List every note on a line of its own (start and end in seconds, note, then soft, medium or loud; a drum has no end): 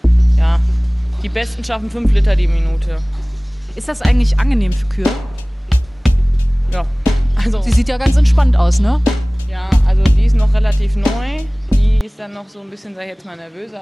0.04 2.01 A#1 medium
2.05 4.01 G1 medium
4.05 6.01 G1 medium
4.05 kick medium
4.05 closed hi-hat medium
4.38 closed hi-hat soft
4.72 closed hi-hat soft
5.05 snare medium
5.05 closed hi-hat medium
5.38 closed hi-hat soft
5.72 kick medium
5.72 closed hi-hat medium
6.05 7.02 F1 medium
6.05 kick medium
6.05 closed hi-hat medium
6.39 closed hi-hat soft
6.72 closed hi-hat soft
7.06 8.02 F1 medium
7.06 snare medium
7.06 closed hi-hat medium
7.39 closed hi-hat soft
7.72 kick medium
7.72 closed hi-hat medium
8.06 9.68 A#1 medium
8.06 kick medium
8.06 closed hi-hat medium
8.40 closed hi-hat soft
8.73 closed hi-hat soft
9.06 snare medium
9.06 closed hi-hat medium
9.39 closed hi-hat soft
9.72 10.03 F#1 medium
9.72 kick medium
9.72 closed hi-hat medium
10.06 11.68 G1 medium
10.06 kick medium
10.06 closed hi-hat medium
10.39 closed hi-hat soft
10.72 closed hi-hat soft
11.05 snare medium
11.05 closed hi-hat medium
11.38 closed hi-hat soft
11.71 12.01 F#1 medium
11.71 closed hi-hat medium